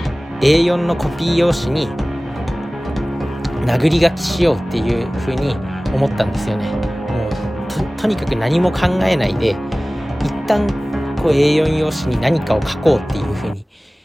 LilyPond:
<<
  \new Staff \with { instrumentName = "Clean electric guitar" } { \time 4/4 \key des \major \tempo 4 = 124 des8 f8 bes8 aes'8 f'8 aes'8 f'8 f8 | des8 f8 bes8 aes'8 f'8 aes'8 f'8 f8 | ges8 ges8 bes8 aes'8 des'8 aes'8 des'8 ges8 | aes8 bes8 ees'8 c''8 aes'8 c''8 aes'8 bes8 |
des8 f8 bes8 aes'8 f'8 aes'8 f'8 f8 | des8 f8 bes8 aes'8 f'8 aes'8 f'8 f8 | ges8 ges8 bes8 aes'8 des'8 aes'8 des'8 ges8 | }
  \new Staff \with { instrumentName = "Overdriven electric guitar" } { \clef bass \time 4/4 \key des \major <des aes des'>1 | <des aes des'>1 | <ges, des ges>1 | <aes, ees aes>1 |
<des aes des'>1 | <des aes des'>1 | <ges, des ges>1 | }
  \new Staff \with { instrumentName = "Picked electric bass" } { \clef bass \time 4/4 \key des \major des,8 bes,,8 des,8 des,8 des,8 des8 des,8 des8 | des,8 bes,,8 des,8 des,8 des,8 des8 des,8 f,8 | ges,,8 ees,8 ges,,8 ges,,8 ges,,8 ges,8 ges,,8 ges,8 | aes,,8 ges,,8 aes,,8 aes,,8 aes,,8 aes,8 aes,,8 c,8 |
des,8 bes,,8 des,8 des,8 des,8 des8 des,8 des8 | des,8 bes,,8 des,8 des,8 des,8 des8 des,8 des8 | ges,,8 ees,8 ges,,8 ges,,8 ges,,8 ges,8 ges,,8 bes,,8 | }
  \new DrumStaff \with { instrumentName = "Drums" } \drummode { \time 4/4 <bd tomfh>8. tomfh16 bd8. tomfh16 bd8 tomfh8 bd16 <tomfh toml>8. | <bd tomfh>8. tomfh16 bd8. tomfh16 bd8 tomfh8 bd16 <tomfh toml>8. | <bd tomfh>8. tomfh16 bd8. tomfh16 bd8 tomfh8 bd16 <tomfh toml>8. | <bd tomfh>8 toml16 tomfh16 <bd sn>16 toml8 tomfh16 bd8 <tomfh toml>8 <bd sn>16 <tomfh toml>8. |
<bd tomfh>8. tomfh16 bd8. tomfh16 bd8 tomfh8 bd16 <tomfh toml>8. | <bd tomfh>8. tomfh16 bd8. tomfh16 bd8 tomfh8 bd16 <tomfh toml>8. | <bd tomfh>8. tomfh16 bd8. tomfh16 bd8 tomfh8 bd16 <tomfh toml>8. | }
>>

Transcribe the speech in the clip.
A4 のコピー用紙に 殴り書きしようっていうふうに思ったんですよね。もうとにかく何も考えないで一旦 こう A4 用紙に何かを書こうっていうふうに